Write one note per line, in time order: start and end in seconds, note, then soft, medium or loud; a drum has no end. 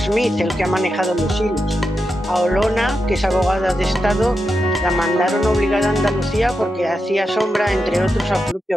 0.00 1.17 G#3 medium
0.00 3.38 G#3 medium
0.00 0.91 D#4 medium
0.00 1.28 D#4 medium
0.00 0.11 F#4 medium
0.00 0.65 G#4 loud
0.00 3.38 B4 medium
0.12 open hi-hat soft
0.12 tabla tin medium
0.12 shaker soft
0.24 0.44 G#2 loud
0.24 open hi-hat medium
0.24 shaker soft
0.38 tabla ge medium
0.50 0.61 D#2 medium
0.50 kick medium
0.50 cross-stick medium
0.50 open hi-hat soft
0.50 tabla na medium
0.50 low woodblock medium
0.50 shaker medium
0.65 0.74 G#1 medium
0.65 1.97 G#4 loud
0.65 open hi-hat soft
0.65 shaker soft
0.77 open hi-hat medium
0.77 shaker soft
0.91 2.24 D#4 medium
0.91 tabla na medium
1.03 open hi-hat soft
1.03 tabla na medium
1.03 shaker medium
1.18 1.27 F#1 medium
1.18 1.29 G#3 medium
1.18 open hi-hat soft
1.18 tabla tin soft
1.18 shaker soft
1.29 2.49 G#3 loud
1.29 3.40 F4 medium
1.29 kick loud
1.29 open hi-hat medium
1.29 low woodblock medium
1.29 shaker soft
1.57 2.05 G#1 loud
1.57 shaker medium
1.71 open hi-hat soft
1.71 tabla na medium
1.71 shaker soft
1.83 cross-stick medium
1.83 shaker soft
1.97 3.30 G#4 loud
1.97 open hi-hat soft
2.09 2.20 G#1 medium
2.09 kick loud
2.09 open hi-hat soft
2.09 tabla na medium
2.09 tabla ge medium
2.09 low woodblock medium
2.09 shaker medium
2.24 3.86 D#4 medium
2.24 open hi-hat soft
2.24 tabla tin soft
2.24 shaker soft
2.36 open hi-hat medium
2.36 tabla tin medium
2.36 shaker soft
2.51 2.60 F#1 medium
2.51 2.61 G#3 medium
2.62 3.47 G#3 loud
2.62 kick medium
2.62 cross-stick medium
2.62 open hi-hat soft
2.62 tabla ge medium
2.62 shaker medium
2.77 3.11 G#1 medium
2.77 open hi-hat soft
2.77 tabla na soft
2.77 shaker soft
2.89 open hi-hat soft
2.89 low woodblock medium
2.89 shaker soft
3.04 tabla na medium
3.16 3.27 G#1 medium
3.16 kick medium
3.16 open hi-hat soft
3.16 shaker medium
3.30 3.39 G#1 medium
3.30 4.67 G#4 loud
3.30 open hi-hat soft
3.30 tabla na medium
3.30 shaker soft
3.42 6.58 G#3 medium
3.42 5.52 F#4 medium
3.42 6.58 C#5 medium
3.42 kick loud
3.42 open hi-hat medium
3.42 shaker soft
3.57 4.89 C#4 medium
3.57 tabla tin soft
3.68 4.17 F#1 loud
3.68 low woodblock medium
3.68 shaker medium
3.83 3.94 F#3 medium
3.83 open hi-hat soft
3.83 tabla na medium
3.83 shaker soft
3.89 3.97 A#3 medium
3.95 5.15 F#3 loud
3.95 4.48 G#3 medium
3.95 cross-stick medium
3.95 shaker soft
4.10 open hi-hat medium
4.21 4.33 F#1 medium
4.21 kick loud
4.21 open hi-hat soft
4.21 tabla na medium
4.21 shaker medium
4.37 open hi-hat soft
4.37 tabla tin medium
4.37 shaker soft
4.48 4.69 F#2 loud
4.48 5.29 D#4 loud
4.48 open hi-hat medium
4.48 low woodblock medium
4.48 shaker soft
4.63 5.95 F#4 loud
4.63 tabla ge medium
4.74 4.86 C#2 medium
4.74 kick medium
4.74 cross-stick medium
4.74 open hi-hat soft
4.74 tabla na medium
4.74 shaker medium
4.89 4.98 F#1 medium
4.89 6.22 C#4 medium
4.89 open hi-hat soft
4.89 shaker soft
5.02 open hi-hat medium
5.02 shaker soft
5.16 5.26 F#3 medium
5.16 tabla na medium
5.27 6.47 F#3 loud
5.27 6.61 C#4 loud
5.27 open hi-hat medium
5.27 tabla na medium
5.27 low woodblock medium
5.27 shaker medium
5.43 5.52 C#2 medium
5.43 open hi-hat soft
5.43 tabla tin medium
5.43 shaker soft
5.55 6.60 F5 medium
5.55 kick loud
5.55 open hi-hat medium
5.55 shaker soft
5.69 tabla tin soft
5.81 6.29 F#1 loud
5.81 shaker medium
5.96 7.28 F#4 loud
5.96 open hi-hat soft
5.96 tabla na medium
5.96 shaker soft
6.08 cross-stick medium
6.08 low woodblock medium
6.08 shaker soft
6.22 7.54 C#4 medium
6.22 open hi-hat medium
6.22 tabla tin soft
6.34 6.45 F#1 medium
6.34 kick medium
6.34 open hi-hat soft
6.34 tabla na medium
6.34 tabla ge medium
6.34 shaker medium
6.48 6.59 F#3 medium
6.48 open hi-hat soft
6.48 tabla tin medium
6.48 shaker soft
6.61 7.72 F#3 medium
7.28 8.51 F#4 loud
7.40 cross-stick medium
7.55 8.51 C#4 medium
7.55 cross-stick medium
7.67 8.19 G#3 loud
7.67 8.51 G#3 medium
7.67 7.92 B3 loud
7.67 8.51 D#4 medium
7.67 8.51 B4 medium
7.67 kick loud
7.67 open hi-hat medium
7.67 shaker soft
7.81 tabla tin medium
7.94 8.42 G#1 medium
7.94 8.22 A#3 medium
7.94 shaker medium
8.07 kick loud
8.07 open hi-hat soft
8.07 tabla na medium
8.07 tabla tin medium
8.07 shaker soft
8.20 8.51 G#3 loud
8.20 8.51 B3 loud
8.20 cross-stick medium
8.20 low woodblock medium
8.20 shaker soft
8.35 8.51 B3 loud
8.35 open hi-hat medium
8.46 8.51 G#1 medium
8.46 8.51 D#4 medium
8.46 open hi-hat soft
8.46 tabla na medium
8.46 shaker medium